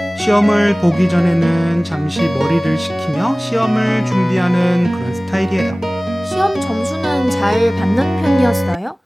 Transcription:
Already playing: cello F#2, soprano saxophone E5
0.18 nylon-string guitar F#4, soprano saxophone F#5
0.42 nylon-string guitar C#4, soprano saxophone E5
0.68 nylon-string guitar A#4, soprano saxophone D#5
0.91 nylon-string guitar A#3, soprano saxophone C#5
1.18 nylon-string guitar F#4
1.42 nylon-string guitar A#3, soprano saxophone C#5
1.92 nylon-string guitar F#4
2.16 nylon-string guitar A#3, soprano saxophone C#5
2.41 nylon-string guitar A#4
2.65 nylon-string guitar A#3
2.90 nylon-string guitar F#4
3.13 cello B2, nylon-string guitar C#4, soprano saxophone D#5
3.63 nylon-string guitar F#4
3.86 nylon-string guitar C#4
4.11 soprano saxophone B4, nylon-string guitar B4
4.36 nylon-string guitar B3
4.60 nylon-string guitar F#4
4.84 cello F#2, nylon-string guitar A#3, soprano saxophone A#4
5.34 nylon-string guitar F#4
5.58 nylon-string guitar A#3, soprano saxophone C#5
5.82 nylon-string guitar A#4, soprano saxophone D#5
6.07 nylon-string guitar A#3
6.31 nylon-string guitar F#4
6.55 cello F#2, nylon-string guitar C#4, soprano saxophone C#5
7.04 nylon-string guitar F#4, soprano saxophone B4
7.28 nylon-string guitar C#4
7.52 nylon-string guitar A#4, soprano saxophone A#4
7.78 nylon-string guitar A#3
8.01 nylon-string guitar F#4
8.23 nylon-string guitar C#4, soprano saxophone B4

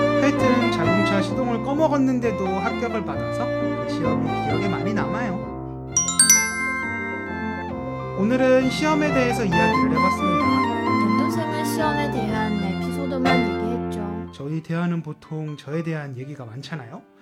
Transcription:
Already playing: grand piano A#1 G3 A#3 D4, cello D4, violin D5
0.38 grand piano A1 A3 C4 F4, cello C4, violin C5
0.61 cello F4, violin F5
0.83 grand piano A#1 G3 D4 G4, cello E4, violin E5
1.19 cello D4, violin D5
1.30 grand piano C2 A3 C4 F4, cello C4, violin C5
1.77 grand piano C2 G3 C4 E4
2.23 grand piano F2, cello C4, violin C5
2.45 cello G4, violin G5
2.67 grand piano A3 C4 F4, cello F4, violin F5
2.90 cello E4, violin E5
3.13 grand piano A#1, cello D4, violin D5
3.59 grand piano G3 A#3 D4
4.04 grand piano A1 A3 C4 F4, cello C4, violin C5
4.27 cello G4, violin G5
4.50 grand piano A#1 G3 D4 G4, cello F4, violin F5
4.82 cello D4, violin D5
4.96 grand piano C2 A3 C4 F4, cello C4, violin C5
5.43 grand piano C2 G3 C4 E4
5.89 grand piano F2, cello F3, violin F5
6.05 grand piano C4
6.21 grand piano A3
6.35 cello A3, grand piano C4, violin A5
6.51 grand piano F4
6.58 cello C4, violin C6
6.67 grand piano C4
6.82 grand piano G2, cello A#3, violin A#5
6.98 grand piano G3
7.12 grand piano C4 E4
7.28 grand piano F2, cello A3, violin A5
7.42 grand piano A3
7.57 grand piano C4 F4
7.71 grand piano C2, cello C3, violin C5
7.87 grand piano C4
8.02 grand piano G3
8.17 grand piano C4
8.31 grand piano E4
8.38 cello G3, violin G5
8.47 grand piano C4
8.61 grand piano D2, cello F3, violin F5
8.77 grand piano G3
8.92 grand piano B3 G4
9.06 grand piano C2, cello E3, violin E5
9.22 grand piano G3
9.30 cello G3, violin G5
9.36 grand piano C4 G4
9.52 grand piano F2, cello A3, violin A5
9.67 grand piano C4
9.73 cello C4, violin C6
9.82 grand piano A3
9.95 grand piano C4, cello C4, violin C6
10.12 grand piano F4
10.19 cello D4, violin D6
10.28 grand piano C4
10.40 grand piano G2, cello C4, violin C6
10.57 grand piano G3
10.64 cello A#3, violin A#5
10.71 grand piano A#3 E4
10.86 grand piano A2, cello C4, violin C6
11.03 grand piano A3
11.09 cello C4, violin C6
11.18 grand piano A3 F4
11.33 grand piano A#2, cello A#3, violin A#5
11.48 grand piano G3
11.64 grand piano D4 A#4
11.79 grand piano C2, cello A3, violin A5
11.95 grand piano G3
12.12 cello G3, grand piano E4 A#4
12.16 violin G5
12.28 grand piano F2, cello F3, violin F5
12.45 grand piano F4
12.62 grand piano F3
12.78 grand piano F4
12.94 grand piano A4
13.10 grand piano F4
13.25 grand piano F2 F3 F4 A4 F5, cello F3, violin F5

